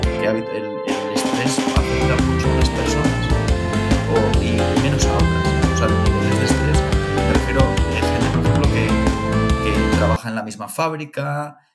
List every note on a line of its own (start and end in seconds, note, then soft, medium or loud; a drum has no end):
0.03 0.34 A3 soft
0.03 0.35 C4 soft
0.03 0.35 F4 medium
0.03 1.30 A4 medium
0.03 1.30 C5 medium
0.03 kick loud
0.03 crash medium
0.90 snare soft
1.16 snare medium
1.24 snare medium
1.33 snare medium
1.46 snare medium
1.58 snare medium
1.67 snare medium
1.76 1.97 C2 medium
1.76 2.40 C3 medium
1.76 1.83 D3 medium
1.76 2.62 G3 medium
1.76 2.62 C4 medium
1.76 2.61 G4 medium
1.76 kick loud
1.76 crash medium
1.76 tambourine medium
1.84 2.61 E3 medium
2.00 2.16 D2 medium
2.00 2.13 G3 medium
2.00 2.13 C4 medium
2.00 2.59 C4 medium
2.00 2.13 E4 medium
2.00 2.43 E4 medium
2.00 2.13 G4 medium
2.00 2.42 G4 loud
2.00 ride medium
2.00 tambourine medium
2.19 2.40 E2 medium
2.19 kick medium
2.19 snare loud
2.19 clap medium
2.19 ride medium
2.19 tambourine medium
2.43 2.59 D2 medium
2.43 2.56 G3 medium
2.43 2.56 C4 medium
2.43 2.87 D4 medium
2.43 2.56 E4 medium
2.43 2.87 E4 medium
2.43 2.56 A4 medium
2.43 2.87 A#4 loud
2.43 ride medium
2.43 tambourine medium
2.61 2.98 C2 loud
2.61 3.26 C3 medium
2.61 3.46 E3 medium
2.61 3.46 A#3 medium
2.61 3.47 D4 medium
2.61 3.46 A4 medium
2.61 kick loud
2.61 ride medium
2.61 tambourine medium
2.75 snare soft
2.86 2.99 A#3 medium
2.86 2.98 D4 medium
2.86 3.45 D4 medium
2.86 2.99 E4 medium
2.86 3.45 E4 medium
2.86 2.99 A4 medium
2.86 3.31 A4 loud
2.86 ride medium
2.86 tambourine medium
3.05 3.26 A#1 medium
3.05 snare loud
3.05 clap medium
3.05 ride medium
3.05 tambourine medium
3.29 3.45 A1 medium
3.29 3.42 A#3 medium
3.29 3.42 D4 medium
3.29 3.42 E4 medium
3.29 3.48 G4 medium
3.29 3.42 A4 medium
3.29 kick medium
3.29 snare soft
3.29 ride medium
3.29 tambourine medium
3.47 3.69 F1 loud
3.47 4.32 F3 medium
3.47 4.32 A3 medium
3.47 4.31 A3 medium
3.47 4.32 C4 medium
3.47 4.31 C4 medium
3.47 4.30 F4 medium
3.47 3.54 G4 medium
3.47 kick loud
3.47 ride medium
3.47 tambourine medium
3.52 4.35 A4 medium
3.72 3.88 G1 medium
3.72 3.85 A3 medium
3.72 3.85 C4 medium
3.72 3.85 F4 medium
3.72 3.85 A4 medium
3.72 ride medium
3.72 tambourine medium
3.91 4.12 A1 medium
3.91 kick medium
3.91 snare loud
3.91 clap medium
3.91 ride medium
3.91 tambourine medium
4.15 4.32 G1 loud
4.15 4.28 A3 medium
4.15 4.28 C4 medium
4.15 4.28 F4 medium
4.15 4.28 A4 loud
4.15 ride medium
4.15 tambourine medium
4.34 4.70 F1 loud
4.34 5.19 F3 medium
4.34 5.19 C4 medium
4.34 5.19 D4 medium
4.34 4.40 G4 medium
4.34 kick loud
4.34 ride medium
4.34 tambourine medium
4.41 5.22 G#4 medium
4.58 4.71 C4 loud
4.58 4.71 D4 medium
4.58 4.71 F4 medium
4.58 4.71 G#4 medium
4.58 ride medium
4.58 tambourine medium
4.76 4.98 G1 medium
4.76 snare loud
4.76 clap medium
4.76 ride medium
4.76 tambourine medium
5.02 5.17 D#1 medium
5.02 5.15 C4 medium
5.02 5.15 D4 medium
5.02 5.15 F4 medium
5.02 5.19 G#4 medium
5.02 5.15 G#4 medium
5.02 kick medium
5.02 snare soft
5.02 ride medium
5.02 tambourine medium
5.19 5.41 E2 loud
5.19 6.89 E3 medium
5.19 5.85 E3 medium
5.19 6.89 G3 medium
5.19 6.90 C4 medium
5.19 6.03 E4 medium
5.19 6.89 G4 medium
5.19 5.62 G4 medium
5.19 5.61 C5 loud
5.19 kick loud
5.19 ride medium
5.19 tambourine medium
5.44 5.60 D2 medium
5.44 5.57 G3 medium
5.44 5.57 C4 medium
5.44 5.57 E4 medium
5.44 5.57 G4 medium
5.44 ride medium
5.44 tambourine medium
5.61 5.85 E2 medium
5.61 6.06 G4 medium
5.61 6.02 D5 loud
5.61 kick medium
5.61 snare loud
5.61 clap medium
5.61 ride medium
5.61 tambourine medium
5.88 6.04 F2 loud
5.88 6.00 G3 medium
5.88 6.00 C4 medium
5.88 6.00 E4 medium
5.88 6.00 A4 medium
5.88 ride medium
5.88 tambourine medium
6.05 6.43 G2 loud
6.05 6.29 E4 medium
6.05 6.29 G4 medium
6.05 6.31 C5 loud
6.05 kick loud
6.05 ride medium
6.05 tambourine medium
6.21 snare soft
6.28 6.43 G3 medium
6.28 6.43 C4 medium
6.28 6.88 E4 medium
6.28 6.43 E4 medium
6.28 6.88 G4 medium
6.28 6.43 A4 medium
6.28 6.73 B4 loud
6.28 ride medium
6.28 tambourine medium
6.49 6.86 D2 medium
6.49 snare loud
6.49 clap medium
6.49 ride medium
6.49 tambourine medium
6.72 6.86 G3 medium
6.72 6.86 C4 medium
6.72 6.86 E4 medium
6.72 6.86 G4 medium
6.72 6.91 A4 medium
6.72 kick medium
6.72 snare soft
6.72 ride medium
6.72 tambourine medium
6.90 7.19 G1 medium
6.90 7.56 G2 medium
6.90 7.77 D3 medium
6.90 7.77 G3 medium
6.90 7.74 B3 medium
6.90 7.77 B3 medium
6.90 7.35 D4 medium
6.90 7.16 G4 medium
6.90 7.76 G4 medium
6.90 kick loud
6.90 ride medium
6.90 tambourine medium
7.16 7.33 D2 medium
7.16 7.29 G3 medium
7.16 7.29 B3 medium
7.16 7.29 D4 medium
7.16 7.29 G4 medium
7.16 7.35 A4 medium
7.16 ride medium
7.16 tambourine medium
7.34 7.56 B1 medium
7.34 8.00 D4 medium
7.34 8.00 G4 medium
7.34 8.03 B4 medium
7.34 kick medium
7.34 snare loud
7.34 clap medium
7.34 ride medium
7.34 tambourine medium
7.59 7.75 G1 loud
7.59 7.72 G3 medium
7.59 7.72 B3 medium
7.59 7.72 D4 medium
7.59 7.72 G4 medium
7.59 kick medium
7.59 ride medium
7.59 tambourine medium
7.77 8.14 E1 medium
7.77 8.42 E3 medium
7.77 8.63 E3 medium
7.77 8.21 B3 soft
7.77 8.21 D4 medium
7.77 8.21 G#4 medium
7.77 kick loud
7.77 ride medium
7.77 tambourine medium
7.90 snare soft
8.02 8.15 B3 medium
8.02 8.14 D4 medium
8.02 8.15 E4 medium
8.02 8.14 G#4 loud
8.02 ride medium
8.02 tambourine medium
8.21 8.42 G#1 medium
8.21 8.46 B3 medium
8.21 8.46 G#4 medium
8.21 snare medium
8.21 clap medium
8.21 tambourine loud
8.34 high tom medium
8.44 8.61 G#1 medium
8.44 8.57 B3 medium
8.44 8.57 D4 medium
8.44 8.87 D4 medium
8.44 8.57 E4 medium
8.44 8.57 G#4 medium
8.44 8.87 B4 medium
8.44 mid tom medium
8.44 tambourine medium
8.55 floor tom loud
8.63 8.85 A1 loud
8.63 9.28 A2 medium
8.63 10.16 E3 medium
8.63 10.16 A3 medium
8.63 10.16 C4 medium
8.63 8.70 G#4 medium
8.63 kick loud
8.63 crash medium
8.63 tambourine medium
8.69 10.16 A4 medium
8.89 9.04 C2 medium
8.89 9.01 A3 medium
8.89 9.01 C4 medium
8.89 9.01 E4 medium
8.89 9.72 E4 medium
8.89 9.01 A4 medium
8.89 9.32 A4 medium
8.89 9.29 C5 loud
8.89 ride medium
8.89 tambourine medium
9.07 9.28 G1 loud
9.07 kick medium
9.07 snare loud
9.07 clap medium
9.07 ride medium
9.07 tambourine medium
9.32 9.47 A1 loud
9.32 9.44 A3 medium
9.32 9.44 C4 medium
9.32 9.44 E4 medium
9.32 9.44 A4 medium
9.32 9.74 A4 medium
9.32 9.75 D5 loud
9.32 ride soft
9.32 tambourine medium
9.49 9.86 C2 loud
9.49 kick loud
9.49 ride medium
9.49 tambourine medium
9.74 9.87 A3 medium
9.74 9.88 C4 medium
9.74 10.16 E4 medium
9.74 9.88 E4 medium
9.74 10.16 A4 medium
9.74 9.88 A4 medium
9.74 10.16 C5 loud
9.74 ride medium
9.74 tambourine medium
9.92 10.16 E2 loud
9.92 snare medium
9.92 clap medium
9.92 ride medium
9.92 tambourine medium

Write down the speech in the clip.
que el, estrés afecta mucho a unas personas o, y menos a otras. O sea, niveles de estrés, me refiero a eh, gente, por ejemplo, que, trabaja en la misma fábrica